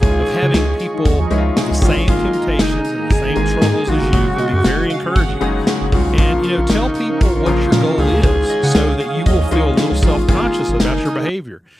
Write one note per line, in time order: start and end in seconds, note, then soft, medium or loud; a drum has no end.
0.00 0.22 C#2 loud
0.00 0.92 D#3 medium
0.00 0.92 G#3 medium
0.00 0.92 C#4 medium
0.00 0.10 E4 medium
0.00 2.04 F4 medium
0.00 1.32 G#4 loud
0.00 4.09 D#5 medium
0.00 2.06 C#6 medium
0.00 kick loud
0.00 closed hi-hat medium
0.00 tambourine soft
0.09 0.96 F4 medium
0.28 closed hi-hat medium
0.28 tambourine soft
0.43 0.51 C#3 medium
0.54 0.73 C#2 loud
0.54 snare loud
0.54 closed hi-hat loud
0.54 tambourine medium
0.79 closed hi-hat medium
0.79 tambourine medium
0.94 1.04 F3 medium
0.94 1.04 D#4 medium
0.94 1.04 G#4 medium
1.05 1.25 D#2 medium
1.05 kick medium
1.05 closed hi-hat medium
1.05 tambourine medium
1.20 1.29 F3 medium
1.20 1.29 D#4 medium
1.20 1.29 G#4 medium
1.30 1.50 C#2 loud
1.30 1.75 D#3 medium
1.30 1.43 F3 loud
1.30 1.76 G#3 medium
1.30 1.76 C#4 medium
1.30 1.43 D#4 loud
1.30 1.38 E4 medium
1.30 1.43 G#4 loud
1.30 closed hi-hat medium
1.30 tambourine soft
1.38 1.79 F4 loud
1.57 1.94 F3 medium
1.57 1.94 D#4 medium
1.57 1.94 G#4 loud
1.57 snare loud
1.57 closed hi-hat medium
1.57 tambourine medium
1.71 1.79 C#2 medium
1.82 1.93 A#1 medium
1.82 2.04 D#3 medium
1.82 2.05 G#3 medium
1.82 2.05 C#4 medium
1.82 1.95 F4 medium
1.82 2.05 G#4 medium
1.82 kick medium
1.82 open hi-hat medium
1.96 2.05 A1 medium
2.07 2.27 G#1 loud
2.07 2.97 D#3 medium
2.07 2.97 G#3 medium
2.07 2.98 A#3 medium
2.07 2.62 F4 loud
2.07 4.11 G#4 medium
2.07 2.98 G#4 medium
2.07 4.11 A#5 medium
2.07 kick loud
2.07 closed hi-hat medium
2.33 closed hi-hat medium
2.33 tambourine soft
2.48 2.56 G#1 medium
2.59 2.78 F#1 medium
2.59 3.14 D#4 medium
2.59 snare loud
2.59 closed hi-hat loud
2.59 tambourine medium
2.84 closed hi-hat medium
2.84 tambourine medium
2.99 3.09 D#3 medium
2.99 3.09 A#3 medium
2.99 3.09 G#4 medium
3.10 3.30 G#1 medium
3.10 3.90 G#4 loud
3.10 kick medium
3.10 closed hi-hat medium
3.10 tambourine medium
3.25 3.35 D#3 medium
3.25 3.35 A#3 medium
3.25 3.34 G#4 medium
3.36 3.56 G#1 loud
3.36 3.81 D#3 medium
3.36 3.48 D#3 loud
3.36 3.81 G#3 medium
3.36 3.48 A#3 loud
3.36 3.81 A#3 medium
3.36 3.48 G#4 loud
3.36 3.81 G#4 medium
3.36 closed hi-hat medium
3.36 tambourine soft
3.62 3.73 G#2 loud
3.62 4.00 D#3 medium
3.62 4.00 A#3 loud
3.62 4.00 G#4 loud
3.62 snare loud
3.62 closed hi-hat medium
3.62 tambourine medium
3.87 3.98 A#1 loud
3.87 4.10 D#3 medium
3.87 4.10 G#3 medium
3.87 4.10 A#3 medium
3.87 4.10 F4 medium
3.87 5.42 F#4 loud
3.87 open hi-hat medium
3.87 tambourine soft
4.02 4.10 G1 medium
4.12 4.32 F#1 loud
4.12 5.02 C#3 medium
4.12 5.02 F#3 medium
4.12 5.03 G#3 medium
4.12 5.03 F#4 medium
4.12 6.16 G#4 medium
4.12 6.16 F#5 medium
4.12 8.19 C#6 medium
4.12 kick loud
4.12 closed hi-hat medium
4.12 tambourine soft
4.38 4.91 D#5 medium
4.38 closed hi-hat medium
4.38 tambourine soft
4.53 4.62 F#2 medium
4.64 4.84 F#1 loud
4.64 snare loud
4.64 closed hi-hat medium
4.64 tambourine medium
4.90 5.16 F5 medium
4.90 closed hi-hat medium
4.90 tambourine medium
5.04 5.14 C#4 medium
5.04 5.14 G#4 medium
5.15 5.35 G#1 loud
5.15 5.40 F#5 loud
5.15 kick medium
5.15 closed hi-hat medium
5.15 tambourine medium
5.30 5.40 C#4 medium
5.30 5.40 G#4 medium
5.41 5.61 F#1 medium
5.41 5.86 C#3 medium
5.41 5.86 F#3 medium
5.41 5.86 G#3 medium
5.41 5.53 C#4 loud
5.41 5.86 D#4 medium
5.41 5.53 G#4 loud
5.41 5.78 F#5 medium
5.41 closed hi-hat medium
5.41 tambourine soft
5.67 6.05 C#4 loud
5.67 6.05 G#4 loud
5.67 snare loud
5.67 closed hi-hat medium
5.67 tambourine medium
5.81 5.90 F#1 medium
5.92 6.03 C2 loud
5.92 6.15 C#3 medium
5.92 6.15 F#3 medium
5.92 6.15 G#3 medium
5.92 6.17 F4 medium
5.92 6.15 F#4 medium
5.92 kick medium
5.92 open hi-hat medium
6.07 6.15 B1 medium
6.18 6.37 A#1 loud
6.18 7.07 C#3 medium
6.18 7.08 F3 medium
6.18 7.08 A#3 medium
6.18 7.08 F4 medium
6.18 6.72 F4 medium
6.18 8.21 A#4 medium
6.18 10.24 F5 medium
6.18 kick loud
6.18 closed hi-hat medium
6.44 closed hi-hat medium
6.44 tambourine soft
6.58 6.67 A#1 medium
6.70 6.89 G#1 medium
6.70 7.24 D#4 medium
6.70 snare loud
6.70 closed hi-hat loud
6.70 tambourine medium
6.95 closed hi-hat medium
6.95 tambourine medium
7.09 7.19 F3 medium
7.09 7.19 C#4 medium
7.09 7.19 A#4 medium
7.21 7.40 A#1 medium
7.21 8.00 F4 medium
7.21 kick medium
7.21 closed hi-hat medium
7.21 tambourine medium
7.35 7.45 F3 medium
7.35 7.45 C#4 medium
7.35 7.45 A#4 medium
7.46 7.66 A#1 medium
7.46 7.91 C#3 medium
7.46 7.91 F3 medium
7.46 7.58 F3 loud
7.46 7.91 A#3 medium
7.46 7.58 C#4 loud
7.46 7.92 F4 medium
7.46 7.58 A#4 loud
7.46 closed hi-hat medium
7.46 tambourine soft
7.72 7.83 A#2 loud
7.72 8.10 F3 loud
7.72 8.10 C#4 loud
7.72 8.10 A#4 loud
7.72 snare loud
7.72 closed hi-hat medium
7.72 tambourine medium
7.97 8.08 C#2 loud
7.97 8.20 C#3 medium
7.97 8.20 F3 medium
7.97 8.20 A#3 medium
7.97 8.20 F4 medium
7.97 9.52 G#4 loud
7.97 open hi-hat medium
8.12 8.21 D2 medium
8.23 8.43 C#2 loud
8.23 9.12 D#3 medium
8.23 9.13 G#3 medium
8.23 9.13 C#4 medium
8.23 9.13 F4 medium
8.23 10.26 C#5 medium
8.23 10.26 D#6 medium
8.23 kick loud
8.23 closed hi-hat medium
8.23 tambourine soft
8.49 8.64 D#5 medium
8.49 closed hi-hat medium
8.49 tambourine soft
8.63 8.72 C#3 loud
8.63 8.75 F#5 loud
8.75 8.94 C#2 loud
8.75 8.99 F5 medium
8.75 snare loud
8.75 closed hi-hat loud
8.75 tambourine medium
9.00 9.27 F5 loud
9.00 closed hi-hat medium
9.00 tambourine medium
9.14 9.24 F3 medium
9.14 9.24 D#4 medium
9.14 9.24 G#4 medium
9.26 9.45 D#2 medium
9.26 9.38 D#5 medium
9.26 kick medium
9.26 closed hi-hat medium
9.26 tambourine medium
9.40 9.50 F3 medium
9.40 9.50 D#4 medium
9.40 9.50 G#4 medium
9.51 9.71 C#2 medium
9.51 9.96 D#3 medium
9.51 9.64 F3 loud
9.51 9.96 G#3 medium
9.51 9.96 C#4 medium
9.51 9.64 D#4 loud
9.51 9.97 F4 loud
9.51 9.64 G#4 loud
9.51 9.89 D#5 medium
9.51 closed hi-hat medium
9.51 tambourine soft
9.77 10.15 F3 loud
9.77 10.15 D#4 loud
9.77 10.15 G#4 loud
9.77 snare loud
9.77 closed hi-hat medium
9.77 tambourine medium
9.91 10.00 C#2 medium
10.02 10.13 A#1 medium
10.02 10.25 D#3 medium
10.02 10.25 G#3 medium
10.02 10.25 C#4 medium
10.02 10.26 F4 medium
10.02 10.28 F4 medium
10.02 kick medium
10.02 open hi-hat medium
10.02 tambourine soft
10.17 10.26 A1 medium
10.28 10.48 G#1 loud
10.28 11.18 D#3 medium
10.28 11.18 G#3 medium
10.28 11.18 A#3 medium
10.28 10.83 F4 loud
10.28 11.18 G#4 medium
10.28 11.29 A#4 medium
10.28 11.29 G#5 medium
10.28 11.29 D#6 medium
10.28 kick loud
10.28 closed hi-hat medium
10.28 tambourine soft
10.54 closed hi-hat medium
10.54 tambourine soft
10.69 10.77 G#1 medium
10.80 10.99 F#1 loud
10.80 11.29 D#4 medium
10.80 snare loud
10.80 closed hi-hat loud
10.80 tambourine medium
11.05 closed hi-hat medium
11.05 tambourine medium
11.20 11.29 D#3 medium
11.20 11.29 A#3 medium
11.20 11.29 G#4 medium